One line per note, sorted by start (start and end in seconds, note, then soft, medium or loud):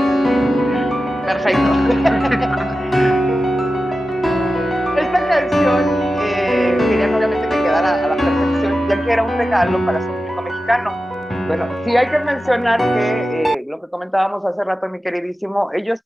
0.00 0.22 D2 medium
0.00 0.25 B3 medium
0.00 0.25 C#4 loud
0.00 0.08 F#4 soft
0.00 0.58 B4 soft
0.00 0.20 D5 medium
0.00 0.74 F#5 medium
0.00 0.91 D6 medium
0.08 0.35 F#4 medium
0.25 1.50 D2 medium
0.25 0.90 B3 medium
0.42 0.68 D3 medium
0.58 0.84 B4 medium
0.74 1.00 F#5 medium
0.91 1.17 D6 medium
1.07 1.32 F#5 medium
1.23 1.49 D5 medium
1.38 1.55 F#4 medium
1.54 2.90 C#2 medium
1.54 2.93 C#4 loud
1.70 1.97 F#4 medium
1.86 2.14 A#4 medium
2.04 2.32 F#5 medium
2.20 2.49 E6 medium
2.39 2.69 F#5 medium
2.57 2.87 E5 medium
2.76 2.91 F#4 medium
2.92 3.21 C#3 medium
2.92 3.09 F#4 loud
3.11 3.37 F#4 soft
3.29 3.54 A#4 medium
3.44 3.69 F#5 medium
3.59 3.85 E6 medium
3.75 4.01 F#5 medium
3.92 4.17 E5 medium
4.09 4.24 F#4 medium
4.23 5.48 B1 medium
4.23 5.52 E4 loud
4.40 4.64 F#4 medium
4.55 4.80 B4 medium
4.71 4.96 F#5 medium
4.86 5.12 D6 medium
5.02 5.28 F#5 medium
5.19 5.45 D5 medium
5.36 5.62 F#4 medium
5.52 5.79 F#2 medium
5.52 6.49 D4 loud
5.69 5.95 F#4 medium
5.87 6.11 B4 medium
6.01 6.27 F#5 medium
6.17 6.42 D6 medium
6.33 6.58 F#5 medium
6.48 6.80 B3 medium
6.48 6.74 D5 medium
6.63 6.80 F#4 medium
6.79 8.14 D2 medium
6.79 7.50 A3 loud
6.96 7.26 F#4 medium
7.16 7.45 A4 medium
7.35 7.62 F#5 medium
7.51 8.18 D4 loud
7.51 7.78 D6 medium
7.68 7.95 F#5 medium
7.85 8.12 D5 medium
8.02 8.18 F#4 medium
8.18 9.64 E2 medium
8.18 9.28 C#4 medium
8.36 8.65 B4 soft
8.53 8.83 D5 medium
8.72 9.02 B5 medium
8.90 9.20 G6 medium
9.09 9.40 B5 soft
9.28 9.67 B3 medium
9.28 9.60 G5 medium
9.48 9.68 B4 soft
9.61 11.22 F#2 medium
9.67 12.45 F#3 medium
9.88 10.21 B4 soft
10.09 10.41 C#5 soft
10.29 10.62 B5 soft
10.50 10.82 F#6 medium
10.70 11.02 B5 medium
10.89 11.21 F#5 medium
11.10 11.30 B4 soft
11.30 12.77 F#2 medium
11.50 11.80 A#4 soft
11.70 12.00 C#5 soft
11.89 12.19 A#5 soft
12.07 12.37 F#6 soft
12.26 12.56 A#5 soft
12.45 12.74 F#5 soft
12.64 12.80 A#4 soft
12.78 13.54 B2 medium
12.78 13.54 B3 medium
12.78 13.54 D4 medium
12.78 13.54 F#4 medium
12.78 13.46 F#5 loud
13.45 13.54 A5 loud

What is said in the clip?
Perfecto. Esta canción eh, querían obviamente que quedara a la perfección, ya que era un regalo para su público mexicano. Bueno, sí hay que mencionar que eh, lo que comentábamos hace rato, mi queridísimo, ellos